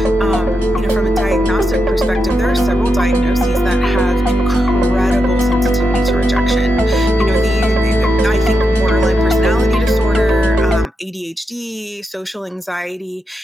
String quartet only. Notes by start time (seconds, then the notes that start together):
Already playing: C3 F3 A3 E5
2.29 D3 G3 B3 F4
4.54 E5
6.78 C3 A3